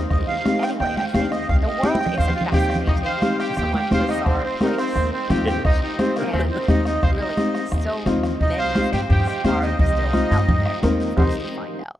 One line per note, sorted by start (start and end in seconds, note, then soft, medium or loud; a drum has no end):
0.10 0.25 C2 loud
0.10 0.18 D#5 medium
0.10 bombo low medium
0.10 bombo rim medium
0.10 long guiro medium
0.28 0.63 F5 loud
0.45 0.69 C4 medium
0.45 0.69 D#4 medium
0.45 0.69 G4 medium
0.45 bombo rim medium
0.45 high conga medium
0.45 short guiro medium
0.62 0.70 G5 medium
0.62 bombo rim medium
0.62 short guiro medium
0.80 0.94 D#2 loud
0.80 0.95 G5 loud
0.80 bombo rim medium
0.80 long guiro medium
0.97 1.05 G5 loud
0.97 high conga medium
1.14 1.42 D#2 medium
1.14 1.38 C4 medium
1.14 1.39 D#4 medium
1.14 1.39 G4 medium
1.14 1.31 F5 medium
1.14 bombo low medium
1.14 bombo rim medium
1.14 high conga medium
1.14 short guiro medium
1.31 1.48 D#5 medium
1.31 bombo rim medium
1.31 short guiro medium
1.49 1.63 C2 loud
1.49 1.57 F5 loud
1.49 bombo low medium
1.49 bombo rim medium
1.49 long guiro medium
1.66 1.84 D#5 medium
1.83 2.08 C4 medium
1.83 2.08 D#4 medium
1.83 2.08 G4 medium
1.83 2.16 G5 medium
1.83 bombo rim medium
1.83 high conga loud
1.83 short guiro medium
1.95 high conga medium
2.01 bombo rim medium
2.01 short guiro medium
2.06 low conga medium
2.18 2.32 D#2 medium
2.18 2.34 C5 medium
2.18 2.34 F5 loud
2.18 bombo rim medium
2.18 low conga medium
2.18 long guiro medium
2.30 low conga medium
2.35 2.43 F4 medium
2.35 2.43 F5 medium
2.41 low conga medium
2.52 2.81 D#2 medium
2.52 2.77 C4 medium
2.52 2.77 D#4 medium
2.52 2.77 G4 medium
2.52 2.77 G5 medium
2.52 bombo low medium
2.52 bombo rim medium
2.52 low conga medium
2.52 short guiro medium
2.64 low conga medium
2.70 bombo rim medium
2.70 short guiro medium
2.76 low conga medium
2.87 3.01 C2 loud
2.87 2.95 D#4 medium
2.87 2.95 D#5 medium
2.87 bombo low medium
2.87 bombo rim medium
2.87 long guiro medium
3.05 3.37 C5 medium
3.05 3.40 F5 medium
3.21 3.46 C4 medium
3.21 3.46 D#4 medium
3.21 3.46 G4 medium
3.21 bombo rim medium
3.21 high conga medium
3.21 short guiro medium
3.39 3.56 G4 medium
3.39 3.56 G5 medium
3.39 bombo rim medium
3.39 short guiro medium
3.57 3.71 D#2 medium
3.57 3.73 G4 medium
3.57 3.74 G5 loud
3.57 bombo rim medium
3.57 long guiro medium
3.74 3.90 G4 medium
3.74 3.91 G5 medium
3.74 high conga medium
3.91 4.19 D#2 medium
3.91 4.16 C4 medium
3.91 4.16 D#4 medium
3.91 4.16 G4 medium
3.91 4.08 C5 medium
3.91 4.10 F5 medium
3.91 bombo low medium
3.91 bombo rim medium
3.91 high conga medium
3.91 short guiro medium
4.09 4.25 D#4 medium
4.09 4.25 D#5 medium
4.09 bombo rim medium
4.09 short guiro medium
4.26 4.40 C2 loud
4.26 4.43 C4 medium
4.26 4.43 C5 medium
4.26 bombo low medium
4.26 bombo rim medium
4.26 long guiro medium
4.44 4.60 C4 medium
4.44 4.60 C5 medium
4.60 4.85 C4 medium
4.60 4.85 D#4 medium
4.60 4.77 D#4 medium
4.60 4.85 G4 medium
4.60 4.79 A#4 medium
4.60 bombo rim medium
4.60 high conga medium
4.60 short guiro medium
4.78 5.10 C4 medium
4.78 5.10 C5 medium
4.78 bombo rim medium
4.78 short guiro medium
4.96 5.09 D#2 medium
4.96 bombo rim medium
4.96 long guiro medium
5.13 5.29 C4 medium
5.13 5.29 C5 medium
5.30 5.58 D#2 medium
5.30 5.54 C4 medium
5.30 5.54 D#4 medium
5.30 5.54 F4 medium
5.30 5.46 G4 medium
5.30 5.46 G5 medium
5.30 bombo low medium
5.30 bombo rim medium
5.30 high conga medium
5.30 low conga medium
5.30 short guiro medium
5.47 5.64 G4 medium
5.47 5.63 G5 medium
5.47 bombo rim medium
5.47 short guiro medium
5.64 5.79 C2 loud
5.64 5.81 D#4 medium
5.64 5.81 D#5 medium
5.64 bombo low medium
5.64 bombo rim medium
5.64 long guiro medium
5.82 5.98 D#4 medium
5.82 6.00 D#5 medium
5.99 6.23 C4 medium
5.99 6.16 C4 medium
5.99 6.23 D#4 medium
5.99 6.23 G4 medium
5.99 6.15 C5 medium
5.99 bombo rim medium
5.99 high conga medium
5.99 short guiro medium
6.16 6.33 A#3 medium
6.16 6.34 A#4 medium
6.16 bombo rim medium
6.16 short guiro medium
6.34 6.48 D#2 medium
6.34 6.42 C4 medium
6.34 6.42 C5 medium
6.34 bombo rim medium
6.34 long guiro medium
6.51 6.67 C4 medium
6.51 6.67 C5 medium
6.67 6.96 D#2 medium
6.67 6.92 C4 medium
6.67 6.92 D#4 medium
6.67 6.84 D#4 medium
6.67 6.92 G4 medium
6.67 6.85 D#5 medium
6.67 bombo low medium
6.67 bombo rim medium
6.67 high conga medium
6.67 short guiro medium
6.85 7.02 D#4 medium
6.85 7.04 D#5 medium
6.85 bombo rim medium
6.85 short guiro medium
7.03 7.17 C2 loud
7.03 7.10 C5 medium
7.03 7.11 F5 medium
7.03 bombo low medium
7.03 bombo rim medium
7.03 long guiro medium
7.20 7.68 D#4 medium
7.20 7.69 D#5 medium
7.37 7.61 C4 medium
7.37 7.61 D#4 medium
7.37 7.62 G4 medium
7.37 bombo rim medium
7.37 high conga medium
7.37 short guiro medium
7.55 bombo rim medium
7.55 short guiro medium
7.72 7.86 D#2 medium
7.72 bombo rim medium
7.72 long guiro medium
8.06 8.34 D#2 medium
8.06 8.30 C4 medium
8.06 8.30 D#4 medium
8.06 8.31 F4 medium
8.06 bombo low medium
8.06 bombo rim medium
8.06 high conga medium
8.06 low conga medium
8.06 short guiro medium
8.23 bombo rim medium
8.23 short guiro medium
8.41 8.82 C2 medium
8.41 8.57 D#4 medium
8.41 8.59 D#5 medium
8.41 bombo low medium
8.41 long guiro medium
8.58 8.90 C5 medium
8.58 8.91 F5 medium
8.75 9.00 C4 medium
8.75 9.00 D#4 medium
8.75 9.00 G4 medium
8.75 bombo rim medium
8.75 high conga medium
8.75 short guiro medium
8.92 9.07 G2 medium
8.92 9.00 G4 medium
8.92 9.01 G5 medium
8.92 short guiro medium
9.09 9.24 G2 loud
9.09 9.26 G4 medium
9.09 9.26 G5 loud
9.09 bombo low medium
9.09 low conga medium
9.09 long guiro medium
9.27 9.43 G4 medium
9.27 9.44 G5 medium
9.27 bombo rim medium
9.44 9.72 D#2 loud
9.44 9.68 C4 medium
9.44 9.69 D#4 medium
9.44 9.69 G4 medium
9.44 9.61 C5 medium
9.44 9.63 F5 loud
9.44 bombo rim medium
9.44 high conga medium
9.44 short guiro medium
9.62 9.78 D#4 medium
9.62 9.78 D#5 medium
9.62 short guiro medium
9.79 10.21 C2 loud
9.79 10.79 D#4 medium
9.79 10.79 D#5 medium
9.79 bombo low medium
9.79 low conga medium
9.79 long guiro medium
10.13 10.38 C4 medium
10.13 10.38 D#4 medium
10.13 10.38 F4 medium
10.13 bombo rim medium
10.13 high conga medium
10.13 short guiro medium
10.31 10.45 G2 medium
10.31 short guiro medium
10.48 10.62 G2 loud
10.48 bombo low medium
10.48 low conga medium
10.48 long guiro medium
10.66 bombo rim medium
10.82 11.11 D#2 loud
10.82 11.07 C4 medium
10.82 11.07 D#4 medium
10.82 11.07 A#4 loud
10.82 bombo rim medium
10.82 high conga medium
10.82 short guiro medium
11.00 short guiro medium
11.17 11.34 C2 loud
11.17 11.33 C4 medium
11.17 11.34 D#4 medium
11.17 11.33 G4 medium
11.17 11.33 C5 medium
11.17 bombo low loud
11.17 low conga loud
11.17 long guiro loud